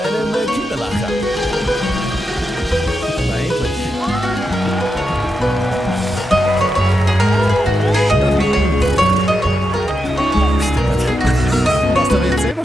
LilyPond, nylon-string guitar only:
\new Staff \with { instrumentName = "Nylon-string guitar" } { \time 6/8 \key b \major \tempo 4. = 134 dis8 <cis' dis' g'>8 <cis' dis' g'>8 ais8 <cis' dis' g'>8 <cis' dis' g'>8 | gis8 <fis' gis' b'>8 <fis' gis' b'>8 dis8 <fis' gis' b'>8 <fis' gis' b'>8 | fis8 <e' fis' ais'>8 <e' fis' ais'>8 cis8 <e' fis' ais'>8 <e' fis' ais'>8 | e8 <dis' e' gis'>8 <dis' e' gis'>8 b,8 <dis' e' gis'>8 <dis' e' gis'>8 |
cis8 <b cis' eis'>8 <b cis' eis'>8 gis8 <b cis' eis'>8 <b cis' eis'>8 | fis8 <e' fis' ais'>8 <e' fis' ais'>8 cis8 <e' fis' ais'>8 <e' fis' ais'>8 | b8 <ais' b' dis''>8 <ais' b' dis''>8 fis8 <ais' b' dis''>8 <ais' b' dis''>8 | \key fis \major fis8 <fis' ais' cis''>8 <fis' ais' cis''>8 cis8 <fis' ais' cis''>8 <fis' ais' cis''>8 |
gis8 <fis' gis' b'>8 <fis' gis' b'>8 dis8 <fis' gis' b'>8 <fis' gis' b'>8 | cis8 <cis' eis' gis'>8 <cis' eis' gis'>8 gis8 <cis' eis' gis'>8 <cis' gis'>8 | fis8 <fis' gis' ais'>8 <fis' gis' ais'>8 cis8 <fis' gis' ais'>8 <fis' gis' ais'>8 | cis8 <cis' dis' eis'>8 <cis' dis' eis'>8 gis8 <cis' dis' eis'>8 <cis' dis' eis'>8 |
b,8 <b dis' fis'>8 <b dis' fis'>8 fis8 <b dis' fis'>8 <b dis' fis'>8 | cis8 <b cis' eis'>8 <b cis' eis'>8 gis8 <b cis' eis'>8 <b cis' eis'>8 | }